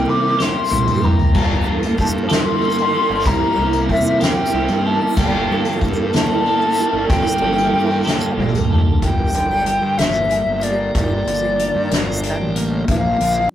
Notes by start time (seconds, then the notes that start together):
Already playing: G3 A#3 C4 E4 G4 A#4 G5
0.07 C3 D6, ride, tambourine
0.39 C3 G3 A#3 E4 G4 C6, snare, tambourine
0.70 C2 G3 A#3 E4 G4, high tom
0.86 G2, mid tom, tambourine
1.02 A#3 E4 G4 A#5, mid tom, tambourine
1.19 floor tom, tambourine
1.34 G1 G2 D3 G3 A#3 D4 G4 A4, kick, crash, tambourine, splash
1.65 G2 G3 A#3 D4 A4, ride
1.83 tambourine
1.98 G2 A5, kick, ride, tambourine
2.29 G2 D3 G3 A#3 D4 A4 C6, snare, ride, tambourine
2.61 G3 A#3 D4 A4, ride, tambourine
2.79 tambourine
2.93 G3 A#3 D4 A4, ride
3.10 G1
3.25 C2 C3 G3 A#3 C4 E4 G4 A#4 A#5, kick, ride, tambourine
3.56 C2 A#3 E4 G4, ride
3.73 tambourine
3.89 C3 E5, kick, ride, tambourine
4.20 C3 G3 A#3 E4 G4 G5, snare, ride, tambourine
4.52 C2 G3 A#3 E4 G4, ride, tambourine
4.68 G2, tambourine
4.85 A#3 E4 G4 A5, ride
5.15 G1 G2 D3 G3 A#3 D4 G4 A4 G5, kick, crash, tambourine
5.48 G2 G3 A#3 D4 A4, ride
5.65 tambourine
5.81 G2, kick, ride, tambourine
6.13 G2 D3 G3 A#3 D4 A4 A5, snare, ride, tambourine
6.45 G3 A#3 D4 A4, ride, tambourine
6.77 G3 A#3 D4 A4, ride
6.93 G1
7.09 G1 G2 D3 G3 A#3 D4 A4 G5, kick, ride, tambourine
7.27 tambourine
7.41 G1 G3 A#3 D4 A4, ride
7.58 tambourine
7.73 G2, ride
7.91 tambourine
8.05 G2 D3 G3 A#3 D4 A4, snare, tambourine
8.37 G1 G3 A#3 D4 A4, high tom
8.54 D2, mid tom, tambourine
8.70 G3 A#3 D4 A4, mid tom
8.86 floor tom
9.02 G1 G2 D4 G4 A#4 G5, kick, closed hi-hat
9.34 G1 D3, closed hi-hat
9.66 G3, closed hi-hat
9.81 G2
9.98 G1 A#3 E5, snare, closed hi-hat
10.30 D4, closed hi-hat
10.46 G1
10.62 A#3 D5, closed hi-hat
10.95 G1 G2 D5, kick, closed hi-hat
11.26 G1 D3, closed hi-hat
11.59 G3, closed hi-hat
11.75 G2
11.90 G1 A#3, snare, closed hi-hat
12.23 D4, closed hi-hat
12.40 A1
12.55 A#3, closed hi-hat
12.88 A#1 A#2 D4 F4 A#4 F5, kick, closed hi-hat
13.20 A#1 D3, closed hi-hat